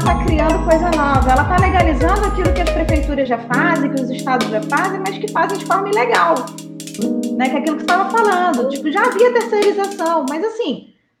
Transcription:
<<
  \new Staff \with { instrumentName = "Synth bell" } { \time 4/4 \key gis \minor \tempo 4 = 138 cis'''4 b''8 ais''8 b''4. cis'''8 | r4 dis'''4 r2 | r1 | r1 |
r1 | r1 | }
  \new Staff \with { instrumentName = "Synth pluck" } { \time 4/4 \key gis \minor gis''8. e''16 e''4 dis''2 | cis''8 b'8 r8 cis''8 dis''8 cis''4. | r1 | r1 |
r1 | r1 | }
  \new Staff \with { instrumentName = "Synth keys" } { \time 4/4 \key gis \minor <dis gis ais b>1~ | <dis gis ais b>1 | <e gis cis' dis'>1~ | <e gis cis' dis'>1 |
<gis ais b dis'>1~ | <gis ais b dis'>1 | }
  \new Staff \with { instrumentName = "String section" } { \time 4/4 \key gis \minor <b, gis'>1~ | <b, gis'>1 | r1 | r1 |
r1 | r1 | }
  \new Staff \with { instrumentName = "808-style bass" } { \clef bass \time 4/4 \key gis \minor gis,,8 gis,,4 g,,8 gis,,8 gis,,8 gis,16 gis,,16 dis,8 | gis,,8 gis,,4 gis,,4 gis,,8 r4 | r1 | r1 |
r1 | r1 | }
  \new DrumStaff \with { instrumentName = "Drums" } \drummode { \time 4/4 <hh bd>8 <hh bd>8 hh8 hh8 \tuplet 3/2 { <hh sn>16 r16 r16 <hh bd>16 hh16 hh16 } hh8 <hh bd>8 | \tuplet 3/2 { <hh bd>16 r16 r16 hh16 hh16 hh16 } hh8 <hh bd>16 sn16 \tuplet 3/2 { <hh sn>16 r16 r16 <hh bd>16 hh16 hh16 } r4 | hh8 hh8 hh8 hh8 \tuplet 3/2 { <hh sn>16 r16 r16 hh16 hh16 hh16 } hh8 hh8 | hh8 hh32 hh32 hh32 hh32 hh8 hh8 <hh sn>8 hh16 hh16 \tuplet 3/2 { hh16 r16 r16 hh16 hh16 hh16 } |
hh8 hh8 hh8 hh8 \tuplet 3/2 { <hh sn>16 r16 r16 hh16 hh16 hh16 } hh8 hh8 | \tuplet 3/2 { hh16 r16 r16 hh16 hh16 hh16 } hh8 hh8 \tuplet 3/2 { <hh sn>16 r16 r16 hh16 hh16 hh16 } hh8 hh8 | }
>>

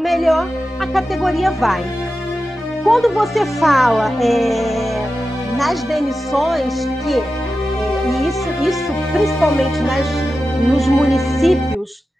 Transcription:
<<
  \new Staff \with { instrumentName = "Viola section" } { \time 6/8 \key c \minor \tempo 4. = 41 << { ees''16 g''16 ees''16 g''16 ees''16 g''16 ees''16 g''16 ees''16 g''16 ees''16 g''16 | f''16 g''16 f''16 g''16 f''16 g''16 f''16 g''16 f''16 g''16 f''16 g''16 | ees''16 g''16 ees''16 g''16 ees''16 g''16 ees''16 g''16 ees''16 g''16 ees''16 g''16 | g''16 g''16 g''16 g''16 g''16 g''16 g''16 g''16 g''16 g''16 g''16 g''16 | } \\ { ees''2. | d''2. | c''2.~ | c''2. | } >> }
  \new Staff \with { instrumentName = "Violin section" } { \time 6/8 \key c \minor ees''2. | g''2.~ | g''2. | g''2. | }
  \new Staff \with { instrumentName = "Violin section" } { \time 6/8 \key c \minor c''4 ees''8 f''4 ees''8 | d''4 c''8 b'4. | c''4 ees''8 g''4 f''8 | ees''4 d''8 c''4. | }
  \new Staff \with { instrumentName = "Cello section" } { \time 6/8 \key c \minor c'4 ees'8 f'4 ees'8 | d'4 c'8 b4. | c'4 ees'8 g'4 f'8 | ees'4 d'8 c'4. | }
  \new Staff \with { instrumentName = "Double bass section" } { \clef bass \time 6/8 \key c \minor c,2. | b,,2. | c,2. | ees,2. | }
>>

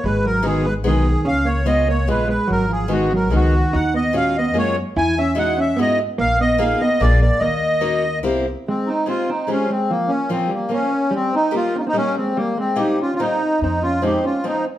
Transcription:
<<
  \new Staff \with { instrumentName = "Accordion" } { \time 3/4 \key ees \minor \tempo 4 = 146 ces''8 bes'8 aes'8 ces''8 aes'4 | f''8 des''8 ees''8 des''8 ces''8 ces''8 | bes'8 aes'8 ges'8 bes'8 ges'4 | ges''8 ees''8 f''8 ees''8 des''8 r8 |
gis''8 e''8 fis''8 e''8 dis''8 r8 | f''8 ees''8 f''8 ees''8 d''8 d''8 | ees''2 r4 | \key f \minor c'8 ees'8 f'8 ees'8 des'8 c'8 |
bes8 des'8 c'8 bes8 des'4 | c'8 ees'8 f'8 ees'32 f'32 ees'16 des'8 c'8 | bes8 c'8 \tuplet 3/2 { g'8. f'8 f'16 } ees'4 | ees'8 f'8 g'8 f'8 ees'8 r8 | }
  \new Staff \with { instrumentName = "Steel-string acoustic guitar" } { \time 3/4 \key ees \minor r4 <aes ces' ees' ges'>8 r8 <aes ces' ees' ges'>8 r8 | r4 <aes ces' des' f'>8 r8 <aes ces' des' f'>8 r8 | r4 <aes ces' ees' ges'>8 r8 <aes ces' ees' ges'>8 r8 | r4 <aes des' f' ges'>8 r8 <aes des' f' ges'>8 r8 |
r4 <gis dis' e' fis'>8 r8 <gis dis' e' fis'>8 r8 | r4 <bes ees' f' aes'>8 r8 <bes d' f' aes'>8 r8 | r4 <bes des' ees' ges'>8 r8 <bes c' e' g'>8 r8 | \key f \minor r4 <aes c' f' g'>8 r8 <aes c' f' g'>8 r8 |
r4 <f bes des' f'>8 r8 <f bes des' f'>8 r8 | r4 <g bes ees' g'>8 r8 <g bes ees' g'>8 r8 | r4 <g bes c' ees'>8 r8 <g bes c' ees'>8 r8 | r4 <f aes c' ees'>8 r8 <f aes c' ees'>8 r8 | }
  \new Staff \with { instrumentName = "Hollow-body jazz guitar" } { \time 3/4 \key ees \minor aes8 ges8 ees8 aes8 ees4 | des'8 bes8 ces'8 bes8 aes8 aes8 | ges8 f8 ees8 ges8 ees4 | ees'8 ces'8 des'8 ces'8 bes8 r8 |
e'8 des'8 dis'8 des'8 b8 r8 | bes8 ces'8 bes8 ces'8 bes8 bes8 | bes2 r4 | \key f \minor aes8 c'8 c'8 c'8 aes8 aes8 |
f8 bes8 f8 g8 bes4 | g8 c'8 bes8 c'32 des'32 c'16 bes8 aes8 | g8 aes8 \tuplet 3/2 { ees'8. des'8 des'16 } c'4 | c'8 des'8 ees'8 des'8 c'8 r8 | }
  \new Staff \with { instrumentName = "Upright bass" } { \clef bass \time 3/4 \key ees \minor aes,,2 ces,4 | des,2 bes,,4 | aes,,2 des,4 | ees,2 ges,4 |
e,2 gis,4 | bes,,2 bes,,4 | ees,2 c,4 | \key f \minor r2. |
r2. | r2. | r2. | f,2 r4 | }
>>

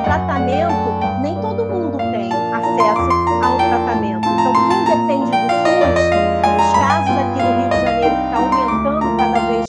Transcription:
<<
  \new Staff \with { instrumentName = "Grand piano" } { \time 3/4 \key bes \major \tempo 4 = 187 fis''4 fis''8 g''8 a''4 | g''2. | f''4 a''4 bes''8 c'''8 | d'''8 c'''8 bes''8 a''8 g''4 |
a''4 a''8 bes''8 c'''8 a''8 | bes''4. g''8 f''8 ees''8 | \key c \minor d''8 ees''8 f''4 aes''8 bes''8 | b''8 aes''8 g''4 f''4 |
ees''8 f''8 g''4 bes''8 c'''8 | d'''4 bes''8 g''8 f''4 | }
  \new Staff \with { instrumentName = "Grand piano" } { \time 3/4 \key bes \major fis,4 <a d'>4 <a d'>4 | g,4 <g bes d'>4 <g bes d'>4 | bes,4 <f bes d'>4 <f bes d'>4 | f,4 <f bes d'>4 <f bes d'>4 |
a,4 <f c' f'>4 <f c' f'>4 | bes,4 <f d' f'>4 <f d' f'>4 | \key c \minor f,4 <aes d' f'>4 <aes d' f'>4 | g,4 <g b f'>4 <g b f'>4 |
c,4 <g c' ees'>4 <g c' ees'>4 | d,4 <f bes f'>4 <f bes f'>4 | }
>>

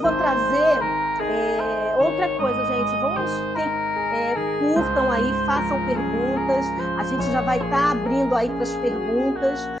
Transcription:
<<
  \new Staff \with { instrumentName = "Cor anglais" } { \time 12/8 \key aes \mixolydian \tempo 4. = 50 c''4 bes'8 aes'8 c''8 des''8 ees''4 c''8 bes'4 aes'8 | c''4 bes'8 aes'8 bes'8 c''8 des''8 aes'8 bes'8 aes'4 ges'8 | }
  \new Staff \with { instrumentName = "Grand piano" } { \clef bass \time 12/8 \key aes \mixolydian <aes,, aes,>8 aes8 ees8 ees'8 aes'8 ees8 aes,8 aes8 ees8 ees'8 aes'8 ees8 | des,8 aes,8 f8 des'8 aes'8 f8 bes,,8 bes,8 bes8 des'8 ges'8 bes8 | }
>>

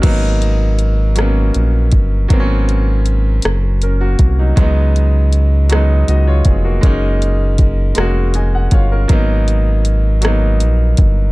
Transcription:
<<
  \new Staff \with { instrumentName = "Grand piano" } { \time 6/8 \key gis \dorian \tempo 4. = 53 <cis' ais'>16 r2 r8. | r2 <cis' ais'>16 <ais fis'>8 <fis dis'>16~ | <fis dis'>16 r4. r16 <fis' dis''>16 <eis' cis''>16 <b gis'>16 <ais fis'>16~ | <ais fis'>16 r4. r16 <fis' dis'' gis''>16 fis''16 <eis' cis'' eis''>16 <cis' ais'>16~ |
<cis' ais'>16 r2 r8. | }
  \new Staff \with { instrumentName = "Grand piano" } { \time 6/8 \key gis \dorian <fis ais b dis'>4 r8 <fis ais b cis'>4 r8 | <fis ais b bis cis'>4 r2 | <fis gis b dis'>4 r8 <fis gis b dis'>4 r8 | <gis ais cis' dis'>4 r8 <gis ais cis' fis'>4 r8 |
<fis ais b dis'>4 r8 <fis ais b dis'>4 r8 | }
  \new Staff \with { instrumentName = "Analog synth bass" } { \clef bass \time 6/8 \key gis \dorian gis,,2 ais,,8 g,,8 | gis,,4. fis,,4 bis,,8 | cis,2 cis,8 eis,,8 | fis,,4. eis,,4 g,,8 |
gis,,2 ais,,8 g,,8 | }
  \new DrumStaff \with { instrumentName = "Drums" } \drummode { \time 6/8 <cymc hh bd>8 hh8 hh8 <hh ss>8 hh8 <hh bd>8 | <hh bd>8 hh8 hh8 <hh ss>8 hh8 <hh bd>8 | <hh bd>8 hh8 hh8 <hh ss>8 hh8 <hh bd>8 | <hh bd>8 hh8 <hh bd>8 <hh ss>8 hh8 <hh bd>8 |
<hh bd>8 hh8 hh8 <hh ss>8 hh8 <hh bd>8 | }
>>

